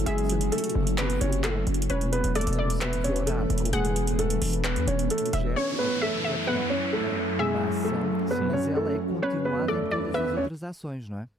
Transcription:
0.00 1.86 F#3 medium
0.00 1.86 C#4 medium
0.00 1.86 E4 medium
0.00 1.86 F#4 loud
0.06 0.50 F#1 loud
0.06 0.50 G#3 medium
0.06 0.50 G#4 loud
0.06 1.86 E5 loud
0.06 closed hi-hat medium
0.18 closed hi-hat soft
0.29 closed hi-hat medium
0.41 closed hi-hat medium
0.52 0.96 A3 medium
0.52 0.95 A4 medium
0.52 closed hi-hat medium
0.58 closed hi-hat medium
0.64 closed hi-hat medium
0.69 closed hi-hat soft
0.75 1.19 F#1 loud
0.87 closed hi-hat medium
0.98 1.17 B3 medium
0.98 1.16 B4 medium
0.98 clap loud
0.98 closed hi-hat medium
1.10 closed hi-hat medium
1.21 1.65 F#1 loud
1.21 1.40 C#4 medium
1.21 1.39 C#5 medium
1.21 closed hi-hat medium
1.32 closed hi-hat medium
1.44 1.63 A3 medium
1.44 1.62 A4 medium
1.44 clap medium
1.44 closed hi-hat medium
1.67 1.89 F#1 loud
1.67 closed hi-hat soft
1.74 closed hi-hat medium
1.82 closed hi-hat medium
1.90 2.23 E1 loud
1.90 5.52 E3 medium
1.90 5.52 B3 medium
1.90 2.08 C#4 medium
1.90 5.52 D4 medium
1.90 5.52 B4 loud
1.90 2.33 B4 medium
1.90 2.08 C#5 loud
1.90 closed hi-hat medium
2.01 closed hi-hat soft
2.12 2.31 B3 medium
2.12 2.31 B4 medium
2.12 closed hi-hat loud
2.24 2.46 E1 loud
2.24 closed hi-hat medium
2.35 2.79 A3 medium
2.35 2.78 A4 medium
2.35 2.57 D5 medium
2.35 closed hi-hat medium
2.41 closed hi-hat medium
2.47 3.46 E1 loud
2.47 closed hi-hat medium
2.53 closed hi-hat soft
2.59 2.80 D5 medium
2.70 closed hi-hat medium
2.81 3.00 B3 medium
2.81 3.00 B4 medium
2.81 3.24 E5 medium
2.81 clap loud
2.81 closed hi-hat loud
2.93 closed hi-hat medium
3.04 3.23 C#4 medium
3.04 3.22 C#5 medium
3.04 closed hi-hat medium
3.16 closed hi-hat soft
3.27 3.70 A3 medium
3.27 3.70 A4 medium
3.27 closed hi-hat medium
3.50 3.72 E1 loud
3.50 closed hi-hat soft
3.58 closed hi-hat medium
3.65 closed hi-hat medium
3.73 4.39 E1 loud
3.73 4.16 G#3 medium
3.73 4.16 G#4 loud
3.73 5.29 F#5 loud
3.73 closed hi-hat medium
3.85 closed hi-hat soft
3.96 closed hi-hat medium
4.07 closed hi-hat medium
4.19 4.62 A3 medium
4.19 4.62 A4 medium
4.19 closed hi-hat medium
4.30 closed hi-hat medium
4.41 4.77 E1 loud
4.41 open hi-hat medium
4.53 closed hi-hat medium
4.64 4.83 B3 medium
4.64 4.83 B4 medium
4.64 clap loud
4.64 closed hi-hat medium
4.76 4.87 E2 loud
4.76 closed hi-hat medium
4.87 5.09 E1 loud
4.87 5.06 C#4 medium
4.87 5.06 C#5 medium
4.87 closed hi-hat medium
4.99 closed hi-hat soft
5.10 5.29 A3 medium
5.10 5.29 A4 medium
5.10 closed hi-hat medium
5.18 closed hi-hat medium
5.26 closed hi-hat soft
5.33 5.55 E1 loud
5.33 5.55 E5 medium
5.33 closed hi-hat medium
5.56 9.19 F#2 medium
5.56 9.19 F#3 medium
5.56 10.50 C#4 medium
5.56 5.75 C#4 medium
5.56 7.37 E4 medium
5.56 5.99 C#5 loud
5.56 5.74 C#5 medium
5.56 downlifter medium
5.79 5.98 B3 medium
5.79 5.97 B4 medium
6.01 6.46 A3 medium
6.01 6.45 A4 medium
6.01 6.23 E5 medium
6.24 6.46 E5 medium
6.47 6.66 B3 medium
6.47 6.66 B4 medium
6.47 6.91 F#5 medium
6.70 6.89 C#4 medium
6.70 6.88 C#5 medium
6.93 7.37 A3 medium
6.93 7.36 A4 medium
7.39 7.83 G#3 medium
7.39 9.21 F#4 medium
7.39 7.82 G#4 loud
7.39 9.18 E5 loud
7.84 8.28 A3 medium
7.84 8.28 A4 medium
8.31 8.50 B3 medium
8.31 8.49 B4 medium
8.53 8.72 C#4 medium
8.53 8.72 C#5 medium
8.76 8.95 A3 medium
8.76 8.95 A4 medium
9.22 10.50 E2 medium
9.22 10.50 E3 medium
9.22 9.41 C#4 medium
9.22 10.50 D4 medium
9.22 9.66 B4 medium
9.22 9.41 C#5 medium
9.22 riser medium
9.45 9.64 B3 medium
9.45 9.64 B4 medium
9.68 10.12 A3 medium
9.68 10.11 A4 medium
9.68 9.90 D5 medium
9.91 10.13 D5 medium
10.14 10.33 B3 medium
10.14 10.32 B4 medium
10.14 10.50 E5 medium
10.37 10.50 C#4 medium
10.37 10.50 C#5 medium

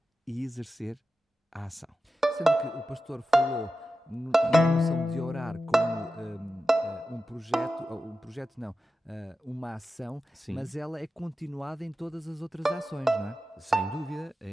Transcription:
0.00 0.90 B4 medium
2.23 2.44 D5 medium
2.46 2.98 E5 medium
2.98 3.28 D5 medium
3.33 3.89 F5 medium
3.89 4.30 E5 medium
4.34 4.53 E5 medium
4.53 7.49 E3 soft
4.53 5.70 E5 medium
5.74 5.96 E5 medium
5.96 6.66 F5 medium
6.69 7.49 E5 medium
7.54 8.66 E4 medium
8.66 8.93 D#4 medium
8.93 9.71 D4 medium
12.65 13.04 D5 medium
13.07 13.69 E5 medium
13.73 14.29 A5 medium

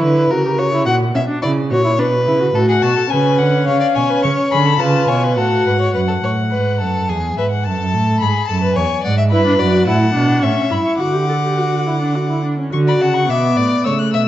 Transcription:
0.00 0.30 D3 medium
0.00 0.33 E4 medium
0.00 0.32 B4 medium
0.31 0.88 C#3 medium
0.31 0.44 F#4 medium
0.31 0.60 A#4 medium
0.45 0.51 G4 medium
0.58 0.64 F#4 medium
0.58 0.85 C#5 medium
0.73 0.86 E4 medium
0.86 1.14 A#2 medium
0.86 0.94 F#4 medium
0.86 0.94 F#5 medium
1.14 1.23 B2 medium
1.14 1.20 C#4 medium
1.14 1.23 E5 medium
1.28 1.42 D4 medium
1.42 1.73 C#3 medium
1.42 1.51 E4 medium
1.42 1.50 D5 medium
1.71 2.01 A#2 medium
1.71 1.84 F#4 medium
1.71 2.01 C#5 medium
1.84 1.90 E4 medium
1.98 2.29 B2 medium
1.98 2.06 D4 medium
1.98 2.57 B4 medium
2.27 2.54 C#3 medium
2.27 2.40 E4 medium
2.40 2.46 F#4 medium
2.54 2.82 A2 medium
2.54 3.10 F#4 medium
2.54 2.68 A4 medium
2.69 2.74 G#4 medium
2.69 2.84 F#5 medium
2.82 2.90 B2 medium
2.82 2.96 F#4 medium
2.82 3.12 A5 medium
2.96 3.02 A4 medium
3.09 3.41 C#3 medium
3.09 4.77 C#4 medium
3.09 3.66 B4 medium
3.09 3.40 G#5 medium
3.39 3.67 D3 medium
3.39 3.67 F#5 medium
3.66 3.76 C#3 medium
3.66 3.80 C#5 medium
3.66 3.97 F5 medium
3.80 3.86 D5 medium
3.95 4.05 B2 medium
3.95 4.11 C#5 medium
3.95 4.23 G#5 medium
4.10 4.25 B4 medium
4.23 4.32 C#3 medium
4.23 4.53 C#5 medium
4.23 4.31 C#6 medium
4.52 4.80 D3 medium
4.52 4.67 G#4 medium
4.52 4.81 B5 medium
4.66 4.82 A4 medium
4.80 5.09 C#3 medium
4.80 5.36 F4 medium
4.80 5.10 B4 medium
4.80 5.09 A5 medium
5.08 5.39 B2 medium
5.08 5.25 C#5 medium
5.08 5.36 G#5 medium
5.23 5.39 B4 medium
5.37 5.66 A2 medium
5.37 5.94 F#4 medium
5.37 5.66 A4 medium
5.37 5.93 F#5 medium
5.66 5.94 G#2 medium
5.66 5.72 B4 medium
5.79 5.94 C#5 medium
5.94 6.22 F#2 medium
5.94 6.00 B4 medium
5.94 7.05 F#5 medium
6.08 6.14 A4 medium
6.23 6.54 A2 medium
6.23 6.31 C#5 medium
6.51 6.82 G#2 medium
6.51 6.80 B4 medium
6.80 7.10 F#2 medium
6.80 7.11 A4 medium
7.09 7.37 E2 medium
7.09 7.37 G#4 medium
7.09 7.17 G#5 medium
7.37 7.67 G#2 medium
7.37 7.46 B4 medium
7.37 7.49 E5 medium
7.50 7.66 F#5 medium
7.64 7.79 F#2 medium
7.64 8.23 A4 medium
7.64 8.20 A5 medium
7.80 7.95 F#2 medium
7.94 8.22 A2 medium
8.20 8.30 G#2 medium
8.20 8.50 G#4 medium
8.20 8.47 B5 medium
8.48 8.76 F#2 medium
8.48 8.62 A4 medium
8.48 8.75 A5 medium
8.62 8.77 B4 medium
8.76 8.85 E2 medium
8.76 9.02 C#5 medium
8.76 9.03 G#5 medium
9.03 9.34 G#2 medium
9.03 9.17 D5 medium
9.03 9.13 F#5 medium
9.18 9.23 E5 medium
9.31 9.59 G2 medium
9.31 9.45 E4 medium
9.31 9.61 B4 medium
9.31 9.86 B5 medium
9.46 9.59 D4 medium
9.59 9.86 F#2 medium
9.59 9.89 F#4 medium
9.59 9.87 D5 medium
9.86 10.14 A2 medium
9.86 10.14 E4 medium
9.86 10.44 F#5 medium
9.86 10.41 A5 medium
10.15 10.42 B2 medium
10.15 10.44 D4 medium
10.42 10.50 A2 medium
10.42 10.72 C#4 medium
10.42 10.99 E5 medium
10.42 10.70 C#6 medium
10.70 10.79 G2 medium
10.70 11.01 E4 medium
10.70 10.77 B5 medium
10.84 10.98 C#6 medium
10.99 12.40 D3 medium
10.99 11.15 F#4 medium
10.99 12.41 F#5 medium
10.99 12.40 D6 medium
11.14 11.28 G4 medium
11.29 11.35 A4 medium
11.43 11.59 G4 medium
11.58 11.88 F#4 medium
11.86 12.01 E4 medium
12.01 12.17 D4 medium
12.15 12.29 F#4 soft
12.30 12.44 E4 medium
12.45 12.59 D4 soft
12.59 12.73 C#4 medium
12.72 12.98 D3 medium
12.72 13.26 F#4 medium
12.72 12.78 C#6 medium
12.87 13.03 D5 medium
12.87 12.93 B5 medium
13.00 13.30 C#3 medium
13.00 13.31 F#5 medium
13.00 13.16 A5 medium
13.14 13.30 C#6 medium
13.29 13.56 B2 medium
13.29 13.87 B3 medium
13.29 13.58 E5 medium
13.29 13.86 D6 medium
13.57 13.65 A2 medium
13.57 13.85 D5 medium
13.84 14.15 C#3 medium
13.84 14.27 A3 medium
13.84 13.94 C#5 medium
13.84 14.01 E6 medium
13.99 14.13 F#6 medium
14.13 14.27 B2 medium
14.13 14.22 E5 medium
14.13 14.27 E6 medium

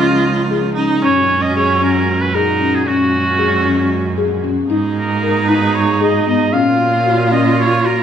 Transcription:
0.00 1.06 C#2 medium
0.00 1.01 C#3 medium
0.00 1.00 F3 medium
0.00 0.37 C#4 medium
0.00 1.01 D#4 medium
0.00 0.74 F4 loud
0.00 0.50 D#5 medium
0.51 0.70 G#4 medium
0.75 0.96 C#4 medium
0.75 1.04 D#4 loud
1.01 2.86 F#2 medium
1.01 4.65 A#2 medium
1.01 2.84 G#3 medium
1.01 2.37 C#4 medium
1.01 1.42 C#4 medium
1.01 4.65 F#4 medium
1.01 1.43 C#5 loud
1.42 1.55 D#5 loud
1.56 1.75 G#4 medium
1.56 1.80 C#5 loud
1.82 2.20 C#4 medium
1.82 2.23 A#4 medium
2.21 2.36 B4 medium
2.35 2.87 D#4 medium
2.35 2.54 G#4 medium
2.35 2.76 A#4 loud
2.61 2.80 C#4 medium
2.75 2.89 G#4 medium
2.86 4.66 F#2 medium
2.86 4.68 G#3 medium
2.86 3.25 C#4 medium
2.86 4.40 C#4 medium
2.86 4.18 F#4 loud
3.39 3.58 G#4 medium
3.65 4.04 C#4 medium
4.18 4.37 G#4 medium
4.44 4.63 C#4 medium
4.69 6.55 G#2 medium
4.69 6.51 B2 medium
4.69 6.51 A#3 medium
4.69 6.55 D#4 medium
4.69 5.08 D#4 medium
4.69 6.51 G#4 medium
4.96 5.50 A#4 medium
5.23 5.42 A#4 medium
5.48 5.87 D#4 medium
5.48 5.76 B4 medium
5.74 6.00 C#5 medium
6.01 6.20 G#4 medium
6.01 6.25 D#5 medium
6.27 6.46 B3 medium
6.27 6.54 D#5 loud
6.52 8.02 A#2 medium
6.52 8.02 F#3 medium
6.52 8.02 A#3 medium
6.52 6.91 C#4 loud
6.52 8.02 F4 medium
6.52 8.02 F4 loud
6.52 7.31 F5 loud
7.05 7.24 F#4 medium
7.31 7.69 C#4 medium
7.31 7.56 D#5 medium
7.59 7.87 C#5 medium
7.84 8.02 F#4 medium
7.84 8.02 A#4 medium

